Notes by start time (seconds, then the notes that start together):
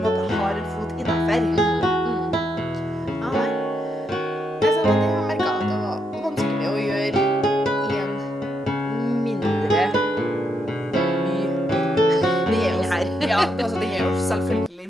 Already playing: F#2 F#3 A3 D#4
0.05 A4
0.29 E2 E3 G#3 B3 F#4
1.05 E2 E4
1.58 G#4
1.81 E2 F#4
2.33 E4
2.57 B2
3.07 C#3
3.32 D#3 A3 C#4 F#4
4.09 D#3 F#4
4.62 A4
4.84 G#2 C4 D#4 G#4
5.39 F#4
5.61 G#2
6.13 D#4
6.37 C#3 G#3 B3 E4
6.90 E4
7.13 C#3 G4
7.43 G#4
7.66 B4
7.90 C#3
8.42 B3
8.66 C#3
9.42 G#2 D3 D4 G4
9.70 G#4
9.94 D4 B4
10.17 A#2
10.68 B2
10.93 C#3 F3 B3 C#4 E4
11.69 E3 G4
11.97 A4
12.21 F3 F#4
12.46 F#2 F#3 A3 C#4
13.23 F#2
13.75 F#4
13.99 F#2 C#4
14.50 A3